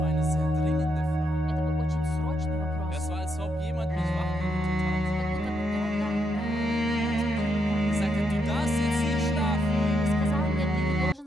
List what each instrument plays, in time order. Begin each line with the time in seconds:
Already playing: synth drone D#2 D#3, analog synth pad D#4 C#5 F#5
3.91 cello F3
4.41 cello F#3
5.39 synth drone D#2 D#3, cello G#3
6.40 cello A#3
7.38 cello G#3
8.40 cello A#3
9.41 cello G#3
10.42 cello F#3